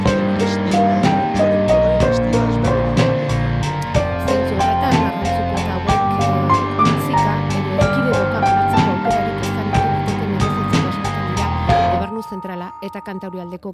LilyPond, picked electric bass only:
\new Staff \with { instrumentName = "Picked electric bass" } { \clef bass \time 6/8 \key f \mixolydian \tempo 4. = 62 g,8 g,8 g,8 g,16 r16 g,8 b,,8 | bes,,8 bes,,8 bes,,8 bes,,16 r16 bes,,8 ges,,8 | f,,8 f,,8 f,,8 f,,16 r16 f,,8 f,,8 | g,,8 g,,8 g,,8 g,,16 r16 g,,8 g,,8 |
g,,8 g,,8 g,,8 g,,16 r16 g,,8 g,,8 | g,,8 g,,8 g,,8 g,,16 r16 g,,8 e,,8 | f,,8 r2 r8 | }